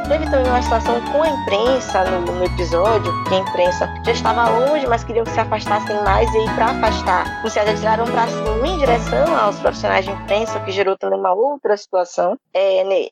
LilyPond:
<<
  \new Staff \with { instrumentName = "Mandolin" } { \time 3/4 \key a \major \tempo 4 = 150 fis''8 gis''8 a''8 bes''8 a''8 gis''8 | ais''8 cis''8 e''8 gis''8 ais''8 b''8 | \tuplet 3/2 { cis'''8 b''8 cis'''8 } dis'''8 cis'''8 b''8 a''8 | gis''4. fis''8 e''8 gis''8 |
r2 b''8 gis''8 | a''8 b''8 gis''8 f''8 fis''8 b''8 | gis''8 e''8 r4 e''8 d''8 | cis''8 d''8 e''8 f''8 e''8 r8 |
r4. e''4. | }
  \new Staff \with { instrumentName = "Mandolin" } { \time 3/4 \key a \major r4 <a fis' d'' a''>8 r8 <a fis' d'' a''>8 r8 | r4 <ais e' cis'' fis''>8 r8 <ais e' cis'' fis''>8 r8 | r4 <b fis' dis'' b''>8 r8 <b fis' dis'' b''>8 r8 | r4 <b e' b' gis''>8 r8 <b e' b' gis''>8 r8 |
r4 <b e' b' gis''>8 r8 <b e' b' gis''>8 r8 | r4 <b fis' dis'' b''>8 r8 <b fis' dis'' b''>8 r8 | r4 <b e' b' gis''>8 r8 <b e' b' gis''>8 r8 | r4 <a e' cis'' a''>8 r8 <a e' cis'' a''>8 r8 |
r4 <a e' cis'' a''>8 r8 <a e' cis'' a''>8 r8 | }
  \new Staff \with { instrumentName = "Five-string banjo" } { \time 3/4 \key a \major r4 <a d' fis'>8 r8 <a d' fis'>8 r8 | r4 <ais cis' e'>8 r8 <ais cis' e'>8 r8 | r4 <b dis' fis'>8 r8 <b dis' fis'>8 r8 | r4 <b e'>8 r8 <b e'>8 r8 |
r4 <b e'>8 r8 <b e'>8 r8 | r4 <b dis' fis'>8 r8 <b dis' fis'>8 r8 | r4 <b e'>8 r8 <b e'>8 r8 | r4 <a cis' e'>8 r8 <a cis' e'>8 r8 |
r2. | }
  \new Staff \with { instrumentName = "Steel-string acoustic guitar" } { \time 3/4 \key a \major << { r4 <d a d' fis'>4 <d a d' fis'>4 | r2. | r2. | r4 <e gis b e'>8 <b e'>8 <e gis b e'>8 <b e'>8 |
r2. | r4 <fis b dis' fis'>4 <fis b dis' fis'>8 <dis' fis'>8 | r4 <e gis b e'>4 <e gis b e'>4 | r4 <e a cis' e'>4 <e a cis' e'>8 <cis' e'>8 |
r2. | } \\ { d2 r4 | fis,4 gis,4 ais,4 | b,4 gis,4 fis,4 | e,2 r4 |
b,4 gis,4 a,4 | b,2 r4 | e,2 r4 | a,2 r4 |
a,4 a,4 gis,4 | } >> }
  \new Staff \with { instrumentName = "Upright bass" } { \clef bass \time 3/4 \key a \major d,2. | fis,4 d,4 cis,4 | b,,2. | e,2. |
b,,2. | b,,4 cis,4 dis,4 | e,2. | a,,2. |
a,,2. | }
>>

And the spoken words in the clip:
Teve também uma situação com a imprensa no, no, episódio, porque a imprensa já estava longe, mas queriam que se afastassem mais, e aí, para afastar, os policiais atiraram para cima em direção aos profissionais de imprensa, o que gerou também uma outra situação é,